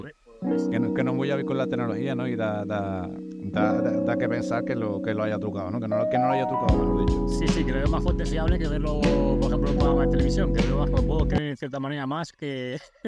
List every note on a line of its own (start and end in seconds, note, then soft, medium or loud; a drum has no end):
0.42 3.51 F#3 medium
0.42 3.52 B3 medium
0.47 3.54 C#4 soft
0.47 3.55 D#4 soft
0.51 3.56 A#4 medium
3.54 5.85 F#3 medium
3.54 5.86 B3 medium
3.58 5.87 C#4 medium
3.58 5.88 D#4 medium
3.63 3.68 C5 medium
3.70 5.93 C#5 medium
5.92 6.13 D#5 medium
6.15 6.30 F#5 medium
6.30 6.52 A#5 medium
6.54 6.90 B5 soft
6.65 8.96 F#3 medium
6.65 8.98 B3 medium
6.65 kick loud
6.69 8.99 E1 medium
6.69 8.99 C#4 medium
6.69 9.00 E4 soft
6.69 closed hi-hat medium
6.74 9.01 G#4 medium
7.08 kick medium
7.08 closed hi-hat soft
7.31 closed hi-hat soft
7.47 finger snap medium
7.47 snare medium
7.47 closed hi-hat medium
7.86 kick medium
7.86 closed hi-hat medium
8.08 kick medium
8.26 closed hi-hat medium
8.48 kick medium
8.64 closed hi-hat soft
8.87 closed hi-hat soft
9.01 9.77 F1 medium
9.01 9.79 G#3 medium
9.01 9.77 B3 soft
9.01 9.81 D4 medium
9.01 9.81 F4 medium
9.01 finger snap medium
9.01 snare loud
9.01 closed hi-hat medium
9.05 9.82 B4 medium
9.42 closed hi-hat medium
9.65 snare soft
9.76 11.31 F#3 medium
9.76 11.32 B3 medium
9.80 11.32 F#1 medium
9.80 11.33 C#4 medium
9.80 11.34 E4 medium
9.80 kick medium
9.80 closed hi-hat medium
9.85 11.36 B4 medium
10.19 kick medium
10.19 closed hi-hat medium
10.58 finger snap medium
10.58 snare loud
10.58 closed hi-hat medium
10.97 kick medium
10.97 closed hi-hat medium
11.19 kick medium
11.32 11.38 F#3 medium
11.32 11.38 B3 medium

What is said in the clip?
pues, Que no, que no a ver con la tecnología, ¿no? Y da, da, da, da, da que pensar que lo, que lo haya trucado, ¿no? Que no, que no lo haya trucado, mejor dicho. sí, sí, que lo veo más fuerte fiable que verlo, por ejemplo, en un programa de televisión. Que veo más que puedo creer en cierta manera más que,